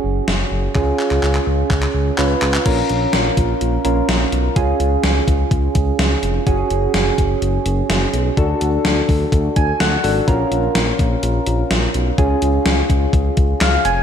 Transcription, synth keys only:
0, 0, Header, 1, 2, 480
1, 0, Start_track
1, 0, Tempo, 476190
1, 759, Time_signature, 4, 2, 24, 8
1, 14136, End_track
2, 0, Start_track
2, 0, Title_t, "Synth keys"
2, 0, Program_c, 0, 88
2, 0, Note_on_c, 0, 61, 70
2, 0, Note_on_c, 0, 66, 66
2, 0, Note_on_c, 0, 68, 76
2, 720, Note_off_c, 0, 61, 0
2, 720, Note_off_c, 0, 66, 0
2, 720, Note_off_c, 0, 68, 0
2, 760, Note_on_c, 0, 68, 78
2, 761, Note_on_c, 0, 61, 72
2, 761, Note_on_c, 0, 65, 65
2, 2171, Note_off_c, 0, 61, 0
2, 2171, Note_off_c, 0, 65, 0
2, 2171, Note_off_c, 0, 68, 0
2, 2199, Note_on_c, 0, 65, 51
2, 2200, Note_on_c, 0, 61, 56
2, 2200, Note_on_c, 0, 71, 61
2, 2669, Note_off_c, 0, 61, 0
2, 2669, Note_off_c, 0, 65, 0
2, 2680, Note_off_c, 0, 71, 0
2, 2680, Note_on_c, 0, 70, 80
2, 2681, Note_on_c, 0, 61, 72
2, 2681, Note_on_c, 0, 65, 68
2, 3856, Note_off_c, 0, 61, 0
2, 3856, Note_off_c, 0, 65, 0
2, 3856, Note_off_c, 0, 70, 0
2, 3877, Note_on_c, 0, 61, 57
2, 3877, Note_on_c, 0, 65, 53
2, 3877, Note_on_c, 0, 70, 62
2, 4586, Note_off_c, 0, 61, 0
2, 4586, Note_off_c, 0, 65, 0
2, 4598, Note_off_c, 0, 70, 0
2, 4598, Note_on_c, 0, 61, 74
2, 4598, Note_on_c, 0, 65, 69
2, 4598, Note_on_c, 0, 68, 81
2, 6480, Note_off_c, 0, 61, 0
2, 6480, Note_off_c, 0, 65, 0
2, 6480, Note_off_c, 0, 68, 0
2, 6519, Note_on_c, 0, 61, 73
2, 6519, Note_on_c, 0, 66, 70
2, 6519, Note_on_c, 0, 68, 82
2, 8401, Note_off_c, 0, 61, 0
2, 8401, Note_off_c, 0, 66, 0
2, 8401, Note_off_c, 0, 68, 0
2, 8441, Note_on_c, 0, 62, 77
2, 8441, Note_on_c, 0, 66, 69
2, 8441, Note_on_c, 0, 69, 85
2, 9639, Note_on_c, 0, 80, 73
2, 9863, Note_off_c, 0, 80, 0
2, 9880, Note_on_c, 0, 78, 75
2, 10086, Note_off_c, 0, 62, 0
2, 10087, Note_off_c, 0, 66, 0
2, 10087, Note_off_c, 0, 69, 0
2, 10118, Note_on_c, 0, 66, 53
2, 10119, Note_on_c, 0, 62, 61
2, 10119, Note_on_c, 0, 69, 66
2, 10326, Note_off_c, 0, 78, 0
2, 10358, Note_on_c, 0, 65, 68
2, 10359, Note_off_c, 0, 62, 0
2, 10359, Note_off_c, 0, 66, 0
2, 10359, Note_off_c, 0, 69, 0
2, 10359, Note_on_c, 0, 61, 76
2, 10359, Note_on_c, 0, 70, 84
2, 12240, Note_off_c, 0, 65, 0
2, 12241, Note_off_c, 0, 61, 0
2, 12241, Note_off_c, 0, 70, 0
2, 12280, Note_on_c, 0, 61, 77
2, 12280, Note_on_c, 0, 65, 68
2, 12281, Note_on_c, 0, 68, 82
2, 13721, Note_on_c, 0, 77, 78
2, 13943, Note_off_c, 0, 77, 0
2, 13961, Note_on_c, 0, 80, 78
2, 14136, Note_off_c, 0, 61, 0
2, 14136, Note_off_c, 0, 65, 0
2, 14136, Note_off_c, 0, 68, 0
2, 14136, Note_off_c, 0, 80, 0
2, 14136, End_track
0, 0, End_of_file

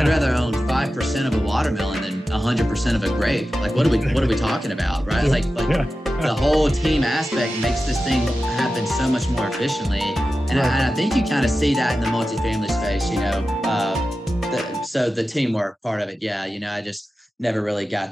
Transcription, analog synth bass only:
0, 0, Header, 1, 2, 480
1, 0, Start_track
1, 0, Tempo, 631579
1, 45, Time_signature, 4, 2, 24, 8
1, 11306, End_track
2, 0, Start_track
2, 0, Title_t, "Analog synth bass"
2, 0, Program_c, 0, 38
2, 44, Note_on_c, 0, 38, 109
2, 332, Note_off_c, 0, 38, 0
2, 404, Note_on_c, 0, 36, 87
2, 596, Note_off_c, 0, 36, 0
2, 764, Note_on_c, 0, 38, 91
2, 860, Note_off_c, 0, 38, 0
2, 1005, Note_on_c, 0, 38, 102
2, 1292, Note_off_c, 0, 38, 0
2, 1366, Note_on_c, 0, 36, 91
2, 1461, Note_off_c, 0, 36, 0
2, 1965, Note_on_c, 0, 34, 101
2, 2252, Note_off_c, 0, 34, 0
2, 2325, Note_on_c, 0, 36, 91
2, 2516, Note_off_c, 0, 36, 0
2, 2685, Note_on_c, 0, 34, 95
2, 2781, Note_off_c, 0, 34, 0
2, 2925, Note_on_c, 0, 34, 111
2, 3212, Note_off_c, 0, 34, 0
2, 3285, Note_on_c, 0, 36, 85
2, 3381, Note_off_c, 0, 36, 0
2, 3646, Note_on_c, 0, 31, 91
2, 3837, Note_off_c, 0, 31, 0
2, 3885, Note_on_c, 0, 29, 108
2, 4172, Note_off_c, 0, 29, 0
2, 4245, Note_on_c, 0, 28, 83
2, 4436, Note_off_c, 0, 28, 0
2, 4604, Note_on_c, 0, 29, 94
2, 4700, Note_off_c, 0, 29, 0
2, 4845, Note_on_c, 0, 29, 99
2, 5132, Note_off_c, 0, 29, 0
2, 5206, Note_on_c, 0, 28, 89
2, 5301, Note_off_c, 0, 28, 0
2, 5805, Note_on_c, 0, 31, 98
2, 6092, Note_off_c, 0, 31, 0
2, 6165, Note_on_c, 0, 36, 93
2, 6452, Note_off_c, 0, 36, 0
2, 7486, Note_on_c, 0, 34, 95
2, 7581, Note_off_c, 0, 34, 0
2, 7725, Note_on_c, 0, 38, 108
2, 8012, Note_off_c, 0, 38, 0
2, 8085, Note_on_c, 0, 38, 93
2, 8276, Note_off_c, 0, 38, 0
2, 8444, Note_on_c, 0, 36, 87
2, 8540, Note_off_c, 0, 36, 0
2, 8685, Note_on_c, 0, 38, 103
2, 8876, Note_off_c, 0, 38, 0
2, 9645, Note_on_c, 0, 34, 111
2, 9932, Note_off_c, 0, 34, 0
2, 10005, Note_on_c, 0, 36, 96
2, 10292, Note_off_c, 0, 36, 0
2, 11306, End_track
0, 0, End_of_file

